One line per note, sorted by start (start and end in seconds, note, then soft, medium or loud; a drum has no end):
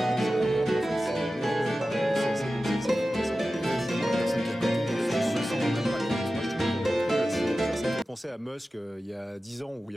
0.00 0.30 B1 medium
0.00 0.10 B2 medium
0.00 0.10 D#3 medium
0.00 0.10 F#3 medium
0.00 0.10 A3 medium
0.00 0.10 B3 medium
0.00 0.11 D#4 medium
0.00 0.11 F#4 medium
0.00 0.11 A4 medium
0.00 0.19 D#5 loud
0.00 0.16 F#5 medium
0.17 0.27 B2 medium
0.17 0.27 D#3 medium
0.17 0.27 F#3 medium
0.17 0.27 A3 medium
0.17 0.27 B3 medium
0.17 0.27 D#4 medium
0.17 0.27 F#4 loud
0.17 0.27 A4 medium
0.17 0.63 A4 medium
0.17 0.69 F#5 medium
0.31 0.41 A3 soft
0.31 0.41 D#4 medium
0.31 0.41 F#4 soft
0.40 0.62 C#2 medium
0.40 0.59 B2 medium
0.40 0.59 D#3 medium
0.40 0.59 F#3 medium
0.40 0.60 A3 medium
0.40 0.60 B3 medium
0.40 0.60 D#4 medium
0.40 0.60 F#4 medium
0.40 0.60 A4 medium
0.65 0.87 D#2 medium
0.65 0.76 B2 medium
0.65 0.76 D#3 medium
0.65 0.76 F#3 medium
0.65 0.76 A3 medium
0.65 0.76 B3 medium
0.65 0.76 D#4 medium
0.65 0.77 F#4 medium
0.65 0.81 F#4 medium
0.65 0.77 A4 medium
0.65 0.80 A4 medium
0.83 1.07 E4 medium
0.83 1.04 A4 medium
0.89 1.29 E2 medium
0.89 1.09 E3 medium
0.89 1.09 A3 medium
0.89 1.09 D4 medium
0.89 1.09 E4 medium
0.89 1.09 A4 medium
1.06 1.29 B4 medium
1.06 1.28 D5 medium
1.16 1.26 E3 medium
1.16 1.26 A3 medium
1.16 1.26 D4 medium
1.16 1.26 E4 medium
1.16 1.26 A4 loud
1.30 1.41 D4 soft
1.30 1.40 E4 soft
1.30 1.40 A4 soft
1.39 1.79 B1 medium
1.39 1.59 E3 medium
1.39 1.59 A3 medium
1.39 1.59 D4 medium
1.39 1.59 E4 medium
1.39 1.59 A4 medium
1.39 1.46 C5 medium
1.43 1.65 G#4 medium
1.43 1.63 B4 medium
1.65 1.75 E3 medium
1.65 1.75 A3 medium
1.65 1.75 D4 medium
1.65 1.76 E4 medium
1.65 1.76 A4 medium
1.79 1.85 A4 medium
1.79 1.84 C#5 medium
1.88 2.28 A1 medium
1.88 2.08 C#3 medium
1.88 2.08 E3 medium
1.88 2.08 G#3 medium
1.88 2.08 A3 medium
1.88 2.08 C#4 medium
1.88 2.08 E4 medium
1.88 2.08 G#4 medium
1.88 2.61 G#4 medium
1.88 2.09 A4 medium
1.88 1.94 D5 medium
1.93 2.35 C#5 medium
2.15 2.25 C#3 medium
2.15 2.25 E3 medium
2.15 2.25 G#3 medium
2.15 2.25 A3 medium
2.15 2.25 C#4 medium
2.15 2.25 E4 medium
2.15 2.25 G#4 loud
2.15 2.26 A4 medium
2.29 2.40 A3 soft
2.29 2.39 C#4 soft
2.29 2.39 G#4 soft
2.38 2.78 C2 medium
2.38 2.57 C3 medium
2.38 2.57 G#3 medium
2.38 2.58 A#3 medium
2.38 2.58 E4 medium
2.38 2.58 G#4 medium
2.38 2.58 A#4 medium
2.64 2.74 C3 medium
2.64 2.74 G#3 medium
2.64 2.74 A#3 medium
2.64 2.82 D#4 medium
2.64 2.74 E4 medium
2.64 2.74 G#4 medium
2.64 2.74 A#4 medium
2.64 2.83 A#4 medium
2.84 3.12 F2 medium
2.84 2.88 B4 medium
2.84 2.88 C#5 soft
2.89 3.07 F3 medium
2.89 3.07 A3 medium
2.89 3.07 C4 medium
2.89 3.12 E4 medium
2.89 3.07 E4 medium
2.89 3.07 A4 medium
2.89 3.14 C5 loud
3.12 3.36 D2 medium
3.12 3.23 F3 medium
3.12 3.24 A3 medium
3.12 3.24 C4 medium
3.12 3.24 E4 medium
3.12 3.36 G4 medium
3.12 3.24 A4 medium
3.12 3.37 E5 medium
3.28 3.38 C4 soft
3.28 3.38 E4 soft
3.28 3.38 A4 medium
3.37 3.61 E2 medium
3.37 3.56 F3 medium
3.37 3.56 A3 medium
3.37 3.57 C4 medium
3.37 3.57 E4 medium
3.37 3.51 F4 medium
3.37 3.57 A4 medium
3.37 3.52 D5 medium
3.52 3.62 E4 medium
3.52 3.63 C5 medium
3.62 3.86 C2 medium
3.62 3.73 F3 loud
3.62 3.73 A3 medium
3.62 3.73 C4 medium
3.62 3.73 E4 medium
3.62 3.80 G4 medium
3.62 3.73 A4 medium
3.62 3.78 E5 medium
3.78 3.87 F4 medium
3.78 3.88 D5 loud
3.87 4.11 A#1 medium
3.87 4.06 F3 medium
3.87 4.06 A#3 medium
3.87 4.06 C#4 medium
3.87 4.00 F4 medium
3.87 4.06 F4 medium
3.87 4.01 C5 loud
3.87 4.06 C5 medium
4.02 4.48 A#4 medium
4.02 4.47 C#5 medium
4.11 4.35 G1 medium
4.11 4.23 F3 loud
4.11 4.23 A#3 loud
4.11 4.23 C#4 medium
4.11 4.23 F4 medium
4.11 4.23 C5 loud
4.27 4.37 C#4 soft
4.27 4.37 F4 soft
4.27 4.37 C5 medium
4.36 4.60 A1 medium
4.36 4.55 F3 medium
4.36 4.55 A#3 medium
4.36 4.55 C#4 medium
4.36 4.55 F4 medium
4.36 4.55 C5 medium
4.61 4.85 A#1 medium
4.61 4.71 F3 medium
4.61 4.72 A#3 medium
4.61 4.72 C#4 medium
4.61 4.72 F4 medium
4.61 4.87 A#4 medium
4.61 4.72 C5 medium
4.61 4.85 C#5 medium
4.85 5.09 G1 medium
4.85 5.04 D3 medium
4.85 5.04 F3 medium
4.85 5.04 A#3 medium
4.85 5.05 D4 medium
4.85 5.09 F4 medium
4.85 5.05 G4 medium
4.85 5.11 C5 loud
5.10 5.33 G#1 medium
5.10 5.21 D3 medium
5.10 5.21 F3 medium
5.10 5.21 A#3 loud
5.10 5.21 D4 medium
5.10 5.34 G4 medium
5.10 5.21 G4 medium
5.10 5.36 E5 loud
5.25 5.34 A#3 soft
5.25 5.34 D4 soft
5.25 5.35 G4 medium
5.34 5.58 A1 medium
5.34 5.53 D3 medium
5.34 5.53 F3 medium
5.34 5.54 A#3 medium
5.34 5.53 D4 medium
5.34 5.42 F4 medium
5.34 5.54 G4 medium
5.34 5.41 D5 loud
5.49 5.59 E4 medium
5.49 5.60 C5 medium
5.58 5.83 A#1 loud
5.58 5.70 D3 medium
5.58 5.70 F3 medium
5.58 5.70 A#3 loud
5.58 5.70 D4 medium
5.58 5.73 D4 medium
5.58 5.71 G4 loud
5.58 5.75 A#4 medium
5.74 5.86 F4 medium
5.74 5.85 D5 medium
5.84 5.97 C2 medium
5.84 6.02 C3 medium
5.84 6.03 G3 medium
5.84 6.03 A#3 medium
5.84 5.97 E4 medium
5.84 6.03 E4 medium
5.84 6.03 G4 medium
5.84 5.99 C5 medium
5.97 6.44 E4 medium
5.97 6.45 A#4 medium
5.97 muted upright bass stroke soft
6.09 6.33 G2 medium
6.09 6.20 C3 medium
6.09 6.20 G3 medium
6.09 6.20 A#3 loud
6.09 6.20 E4 medium
6.09 6.20 G4 medium
6.23 6.34 A#3 soft
6.23 6.34 E4 soft
6.23 6.34 G4 medium
6.34 6.58 E2 medium
6.34 6.52 C3 medium
6.34 6.53 G3 medium
6.34 6.53 A#3 medium
6.34 6.53 E4 medium
6.34 6.53 G4 medium
6.58 6.82 G2 loud
6.58 6.69 C3 medium
6.58 6.69 G3 medium
6.58 6.69 A#3 medium
6.58 6.82 E4 medium
6.58 6.70 E4 medium
6.58 6.70 G4 medium
6.58 6.82 A#4 medium
6.83 7.07 F2 medium
6.83 7.02 F3 medium
6.83 7.02 C4 medium
6.83 7.03 D4 medium
6.83 7.07 F4 medium
6.83 7.03 A4 medium
6.83 7.09 C5 loud
7.08 7.32 G2 medium
7.08 7.19 F3 medium
7.08 7.19 C4 medium
7.08 7.19 D4 medium
7.08 7.31 A4 medium
7.08 7.19 A4 loud
7.08 7.32 E5 medium
7.23 7.32 C4 soft
7.23 7.33 D4 soft
7.23 7.33 A4 medium
7.32 7.57 F2 medium
7.32 7.51 F3 medium
7.32 7.51 C4 medium
7.32 7.51 D4 medium
7.32 7.46 F4 medium
7.32 7.52 A4 medium
7.32 7.47 D5 medium
7.47 7.57 E4 medium
7.47 7.57 C5 medium
7.58 7.81 D2 medium
7.58 7.68 F3 medium
7.58 7.68 C4 medium
7.58 7.68 D4 medium
7.58 7.64 A4 medium
7.58 7.69 A4 medium
7.58 7.63 E5 medium
7.72 7.85 F4 medium
7.72 7.84 D5 medium
7.82 7.95 C2 medium
7.82 8.01 C3 medium
7.82 8.01 G3 medium
7.82 8.01 A#3 medium
7.82 7.97 E4 medium
7.82 8.01 E4 medium
7.82 8.01 G4 medium
7.82 7.97 C5 medium
7.97 8.02 E4 medium
7.97 8.02 A#4 medium